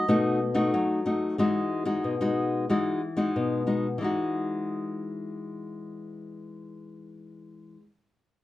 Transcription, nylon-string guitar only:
0.08 0.70 B2 medium
0.08 0.39 A3 medium
0.08 0.39 D#4 medium
0.08 0.39 F#4 medium
0.54 1.00 A3 medium
0.54 1.00 D#4 medium
0.54 1.00 F#4 medium
0.74 1.36 F#3 medium
1.06 1.36 A3 medium
1.06 1.36 D#4 soft
1.06 1.36 F#4 medium
1.38 2.01 E3 medium
1.38 1.83 G#3 medium
1.38 1.83 D#4 medium
1.38 1.83 F#4 medium
1.85 2.14 G#3 medium
1.85 2.14 D#4 medium
1.85 2.14 F#4 medium
2.04 2.66 B2 medium
2.21 2.64 G#3 medium
2.21 2.65 D#4 medium
2.21 2.65 F#4 medium
2.69 3.32 E3 medium
2.69 3.00 G#3 medium
2.69 3.00 D#4 medium
2.69 3.01 F#4 medium
3.17 3.61 G#3 medium
3.17 3.62 D#4 medium
3.17 3.62 F#4 medium
3.36 3.97 B2 medium
3.67 3.86 G#3 soft
3.67 3.87 D#4 soft
3.67 3.87 F#4 soft
3.98 7.77 E3 medium
3.98 7.80 G#3 medium
4.03 7.81 D#4 medium
4.03 7.83 F#4 medium

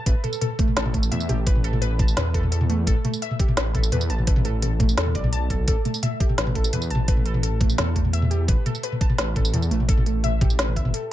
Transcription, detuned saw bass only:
0.06 0.14 A1 loud
0.76 1.10 A1 medium
1.11 1.31 E2 medium
1.29 2.16 A1 medium
2.17 2.86 E2 medium
2.87 2.95 A1 medium
3.57 3.91 A1 medium
3.92 4.11 E2 medium
4.10 4.96 A1 medium
4.97 5.16 E2 medium
5.15 5.67 B1 medium
5.68 5.76 A1 medium
6.38 6.72 A1 medium
6.73 6.92 E2 medium
6.91 7.77 A1 medium
7.78 8.47 E2 medium
8.48 8.56 A1 loud
9.19 9.53 A1 medium
9.54 9.73 E2 medium
9.71 10.78 A1 medium
10.76 10.93 G1 medium

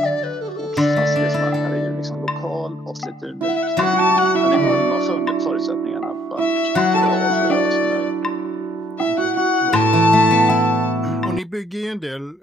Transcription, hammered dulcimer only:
3.41 4.34 E4 medium
3.78 3.86 F#4 medium
3.87 3.93 F#4 medium
3.93 4.00 F#4 medium
4.01 4.09 F#4 medium
4.10 4.16 F#4 medium
4.16 4.23 F#4 medium
4.23 6.75 F#4 medium
4.35 4.45 E4 medium
4.46 6.38 E4 soft
4.53 7.49 D4 medium
6.38 7.29 E4 medium
6.76 9.17 F#4 medium
6.94 9.72 A4 medium
7.30 7.42 E4 medium
7.42 9.00 E4 soft
7.49 11.23 D4 medium
9.00 11.39 E4 medium
9.18 9.36 F#4 medium
9.37 11.39 F#4 medium
9.68 11.39 B4 medium
9.72 11.39 A4 medium

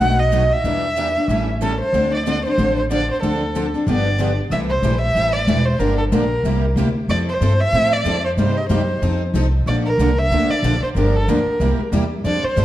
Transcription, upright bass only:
0.00 0.51 B1 medium
0.64 1.15 E2 medium
1.28 1.80 A1 medium
1.93 2.44 D2 medium
2.58 3.09 A1 medium
3.22 3.74 D2 medium
3.87 4.38 G1 medium
4.50 4.82 C2 medium
4.82 5.14 A#1 medium
5.15 5.46 A1 medium
5.47 5.79 E1 medium
5.79 6.11 G1 medium
6.12 6.43 A#1 medium
6.43 6.75 C2 medium
6.76 7.07 D2 medium
7.08 7.40 F2 medium
7.41 7.72 G2 medium
7.73 8.04 A2 medium
8.04 8.36 F2 medium
8.37 8.68 G2 medium
8.69 9.01 F#2 medium
9.02 9.33 F2 medium
9.34 9.65 C2 medium
9.66 9.97 A#1 medium
9.98 10.29 C2 medium
10.30 10.48 D2 medium
10.50 muted upright bass stroke soft
10.62 10.80 A#1 medium
10.82 muted upright bass stroke soft
10.95 11.26 G1 medium
11.27 11.45 D2 medium
11.46 muted upright bass stroke soft
11.60 11.77 C2 medium
11.79 muted upright bass stroke soft
11.92 12.23 E2 medium
12.24 12.42 F2 medium
12.43 muted upright bass stroke soft
12.57 12.64 G2 medium

